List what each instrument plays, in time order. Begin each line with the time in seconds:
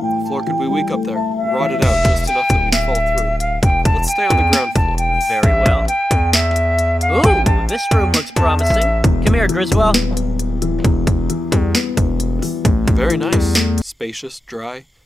Already playing: felt piano A2 E3 G3 A3
0.02 felt piano A2, flute G5
0.24 flute A5
0.47 felt piano E3, flute G5
0.70 felt piano G3
0.92 felt piano A3
1.14 flute E5 A5
1.37 flute E5
1.60 felt piano E3
1.81 808-style bass E1, flute E5, kick, closed hi-hat, crash
2.05 808-style bass E1, kick, closed hi-hat
2.27 flute G5, closed hi-hat
2.50 808-style bass D1, kick, closed hi-hat
2.72 flute E5, snare, closed hi-hat
2.95 closed hi-hat
3.18 closed hi-hat
3.40 flute F5, closed hi-hat
3.63 808-style bass E1, flute G5, kick, closed hi-hat
3.85 808-style bass E1, flute A5, kick, closed hi-hat
4.08 flute G5, closed hi-hat
4.30 808-style bass E2, kick, closed hi-hat
4.53 snare, closed hi-hat
4.75 808-style bass E1, flute A5, kick, closed hi-hat
4.98 flute G5, closed hi-hat
5.21 open hi-hat
5.43 808-style bass A1, flute E5, kick, closed hi-hat
5.66 808-style bass A1, kick, closed hi-hat
5.88 flute G5, closed hi-hat
6.11 808-style bass E2, kick, closed hi-hat
6.33 flute E5, snare, closed hi-hat
6.56 closed hi-hat
6.79 closed hi-hat
7.01 flute F5, closed hi-hat
7.24 808-style bass A1, flute G5, kick, closed hi-hat
7.46 808-style bass A1, flute A5, kick, closed hi-hat
7.69 flute G5, closed hi-hat
7.91 808-style bass E2, kick, closed hi-hat
8.14 snare, closed hi-hat
8.36 808-style bass E2, flute A5, kick, closed hi-hat
8.59 flute E5, closed hi-hat
8.66 808-style bass A1, closed hi-hat
8.74 closed hi-hat
8.82 closed hi-hat
9.04 808-style bass E1, felt piano E2, kick, closed hi-hat
9.27 808-style bass E1, kick, closed hi-hat
9.49 felt piano E3, closed hi-hat
9.72 808-style bass D1, felt piano G3, kick, closed hi-hat
9.94 felt piano B3, snare, closed hi-hat
10.17 closed hi-hat
10.39 closed hi-hat
10.62 felt piano E3, closed hi-hat
10.85 808-style bass E1, felt piano E2, kick, closed hi-hat
11.07 808-style bass E1, kick, closed hi-hat
11.30 felt piano E3, closed hi-hat
11.52 808-style bass E2, felt piano G3, kick, closed hi-hat
11.75 felt piano B3, snare, closed hi-hat
11.97 808-style bass E1, kick, closed hi-hat
12.20 closed hi-hat
12.42 felt piano E3, open hi-hat
12.65 808-style bass A1, felt piano A2, kick, closed hi-hat
12.88 808-style bass A1, kick, closed hi-hat
13.10 felt piano E3, closed hi-hat
13.33 808-style bass E2, felt piano G3, kick, closed hi-hat
13.55 felt piano A3, snare, closed hi-hat
13.78 closed hi-hat